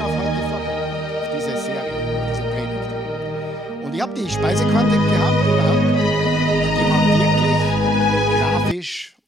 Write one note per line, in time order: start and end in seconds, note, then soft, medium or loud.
0.00 0.41 D#2 soft
0.00 0.40 D#3 medium
0.00 0.29 A#3 soft
0.00 4.06 A#4 soft
0.00 3.63 D#5 soft
0.00 0.60 G#5 medium
0.28 0.61 G3 soft
0.60 0.93 D#3 soft
0.60 3.68 G5 medium
0.92 1.25 G3 soft
1.23 1.56 A#3 soft
1.56 1.87 G3 soft
1.86 2.87 A#1 soft
1.86 2.87 A#2 soft
1.86 2.14 D#3 soft
2.15 2.46 G3 soft
2.45 2.76 A#3 soft
2.76 3.06 G3 soft
3.06 3.37 D#3 soft
3.37 3.68 G3 soft
3.69 3.99 A#3 soft
3.99 4.28 G3 soft
4.27 5.26 G#1 medium
4.27 5.27 G#2 medium
4.27 4.54 G#3 medium
4.27 4.80 G#4 medium
4.27 4.54 G#4 medium
4.27 5.91 D#5 medium
4.57 4.85 B3 soft
4.57 4.84 B4 soft
4.84 5.12 G#3 soft
4.84 5.12 G#4 soft
4.84 5.40 B4 medium
5.13 5.40 B3 soft
5.13 5.40 B4 soft
5.39 6.37 G#1 medium
5.39 6.38 G#2 medium
5.39 5.66 G#3 soft
5.39 5.66 G#4 soft
5.39 5.96 C#5 medium
5.69 5.97 B3 soft
5.69 5.96 B4 soft
5.95 6.24 G#3 soft
5.95 6.24 G#4 soft
5.95 7.56 D#5 medium
5.95 6.52 B5 medium
6.23 6.51 B3 soft
6.23 6.51 B4 medium
6.49 7.47 G#1 medium
6.49 7.47 G#2 medium
6.49 6.76 G#3 medium
6.49 6.76 G#4 medium
6.49 7.59 A#5 medium
6.79 7.06 B3 soft
6.79 7.06 B4 soft
7.06 7.33 G#3 soft
7.06 7.33 G#4 medium
7.33 7.60 B3 soft
7.33 7.60 B4 soft
7.59 8.53 G#1 medium
7.59 8.53 G#2 medium
7.59 7.85 G#3 soft
7.59 7.85 G#4 soft
7.59 8.66 B4 medium
7.59 8.66 G#5 medium
7.87 8.13 B3 soft
7.87 8.13 B4 soft
8.14 8.40 G#3 soft
8.14 8.40 G#4 soft
8.40 8.66 B3 soft
8.40 8.66 B4 soft
8.65 8.71 G#1 medium
8.65 8.71 G#2 medium
8.65 8.71 D#4 medium
8.65 8.71 G4 medium
8.65 8.71 A#4 medium
8.65 8.71 D#5 medium